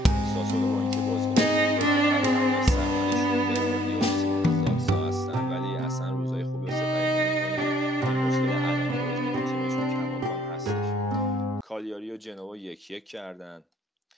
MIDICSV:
0, 0, Header, 1, 5, 480
1, 0, Start_track
1, 0, Key_signature, -3, "minor"
1, 0, Tempo, 874636
1, 31, Time_signature, 6, 3, 24, 8
1, 1951, Tempo, 887574
1, 6306, End_track
2, 0, Start_track
2, 0, Title_t, "French horn section"
2, 0, Program_c, 0, 60
2, 30, Note_on_c, 0, 60, 92
2, 1447, Note_off_c, 0, 60, 0
2, 1464, Note_on_c, 0, 62, 85
2, 1927, Note_off_c, 0, 62, 0
2, 1949, Note_on_c, 0, 63, 77
2, 2186, Note_on_c, 0, 62, 84
2, 2190, Note_off_c, 0, 63, 0
2, 2523, Note_off_c, 0, 62, 0
2, 2666, Note_on_c, 0, 59, 66
2, 2893, Note_off_c, 0, 59, 0
2, 6306, End_track
3, 0, Start_track
3, 0, Title_t, "Nylon-string guitar"
3, 0, Program_c, 1, 24
3, 0, Note_on_c, 1, 60, 52
3, 0, Note_on_c, 1, 67, 64
3, 30, Note_on_c, 1, 44, 77
3, 78, Note_off_c, 1, 67, 0
3, 270, Note_off_c, 1, 60, 0
3, 272, Note_on_c, 1, 60, 50
3, 748, Note_on_c, 1, 68, 62
3, 983, Note_off_c, 1, 60, 0
3, 990, Note_on_c, 1, 60, 53
3, 1218, Note_off_c, 1, 68, 0
3, 1224, Note_on_c, 1, 68, 59
3, 1465, Note_off_c, 1, 44, 0
3, 1467, Note_on_c, 1, 43, 71
3, 1515, Note_off_c, 1, 68, 0
3, 1518, Note_off_c, 1, 60, 0
3, 1710, Note_on_c, 1, 59, 56
3, 2195, Note_on_c, 1, 67, 56
3, 2427, Note_off_c, 1, 59, 0
3, 2433, Note_on_c, 1, 59, 49
3, 2670, Note_off_c, 1, 67, 0
3, 2673, Note_on_c, 1, 67, 59
3, 2910, Note_off_c, 1, 43, 0
3, 2912, Note_on_c, 1, 48, 55
3, 2913, Note_off_c, 1, 67, 0
3, 2915, Note_on_c, 1, 67, 51
3, 2962, Note_off_c, 1, 59, 0
3, 3159, Note_on_c, 1, 60, 38
3, 3637, Note_off_c, 1, 67, 0
3, 3644, Note_on_c, 1, 67, 43
3, 4118, Note_off_c, 1, 67, 0
3, 4125, Note_on_c, 1, 67, 48
3, 4358, Note_off_c, 1, 48, 0
3, 4362, Note_off_c, 1, 67, 0
3, 4364, Note_on_c, 1, 48, 62
3, 4368, Note_on_c, 1, 67, 50
3, 4840, Note_on_c, 1, 62, 42
3, 4856, Note_off_c, 1, 60, 0
3, 5074, Note_off_c, 1, 67, 0
3, 5081, Note_on_c, 1, 67, 48
3, 5311, Note_off_c, 1, 62, 0
3, 5318, Note_on_c, 1, 62, 39
3, 5550, Note_off_c, 1, 67, 0
3, 5557, Note_on_c, 1, 67, 52
3, 5789, Note_off_c, 1, 48, 0
3, 5791, Note_on_c, 1, 44, 62
3, 5794, Note_off_c, 1, 67, 0
3, 5796, Note_on_c, 1, 68, 51
3, 5844, Note_off_c, 1, 62, 0
3, 6037, Note_on_c, 1, 60, 40
3, 6306, Note_off_c, 1, 44, 0
3, 6306, Note_off_c, 1, 60, 0
3, 6306, Note_off_c, 1, 68, 0
3, 6306, End_track
4, 0, Start_track
4, 0, Title_t, "Cello"
4, 0, Program_c, 2, 42
4, 754, Note_on_c, 2, 63, 97
4, 975, Note_off_c, 2, 63, 0
4, 989, Note_on_c, 2, 62, 99
4, 1230, Note_on_c, 2, 60, 83
4, 1238, Note_off_c, 2, 62, 0
4, 1466, Note_on_c, 2, 59, 84
4, 1475, Note_off_c, 2, 60, 0
4, 2430, Note_off_c, 2, 59, 0
4, 3646, Note_on_c, 2, 63, 84
4, 4129, Note_on_c, 2, 62, 68
4, 4137, Note_off_c, 2, 63, 0
4, 4366, Note_on_c, 2, 60, 73
4, 4374, Note_off_c, 2, 62, 0
4, 4610, Note_on_c, 2, 62, 71
4, 4619, Note_off_c, 2, 60, 0
4, 4844, Note_off_c, 2, 62, 0
4, 4847, Note_on_c, 2, 59, 68
4, 5087, Note_on_c, 2, 60, 66
4, 5096, Note_off_c, 2, 59, 0
4, 5621, Note_off_c, 2, 60, 0
4, 6306, End_track
5, 0, Start_track
5, 0, Title_t, "Drums"
5, 29, Note_on_c, 9, 36, 108
5, 31, Note_on_c, 9, 51, 74
5, 84, Note_off_c, 9, 36, 0
5, 86, Note_off_c, 9, 51, 0
5, 271, Note_on_c, 9, 51, 40
5, 326, Note_off_c, 9, 51, 0
5, 508, Note_on_c, 9, 51, 49
5, 563, Note_off_c, 9, 51, 0
5, 748, Note_on_c, 9, 51, 68
5, 754, Note_on_c, 9, 38, 100
5, 803, Note_off_c, 9, 51, 0
5, 809, Note_off_c, 9, 38, 0
5, 991, Note_on_c, 9, 51, 41
5, 1046, Note_off_c, 9, 51, 0
5, 1230, Note_on_c, 9, 51, 56
5, 1285, Note_off_c, 9, 51, 0
5, 1468, Note_on_c, 9, 51, 81
5, 1469, Note_on_c, 9, 36, 113
5, 1523, Note_off_c, 9, 36, 0
5, 1523, Note_off_c, 9, 51, 0
5, 1711, Note_on_c, 9, 51, 44
5, 1766, Note_off_c, 9, 51, 0
5, 1950, Note_on_c, 9, 51, 49
5, 2004, Note_off_c, 9, 51, 0
5, 2200, Note_on_c, 9, 38, 55
5, 2254, Note_off_c, 9, 38, 0
5, 2432, Note_on_c, 9, 48, 76
5, 2486, Note_off_c, 9, 48, 0
5, 2552, Note_on_c, 9, 47, 75
5, 2606, Note_off_c, 9, 47, 0
5, 2670, Note_on_c, 9, 45, 83
5, 2724, Note_off_c, 9, 45, 0
5, 6306, End_track
0, 0, End_of_file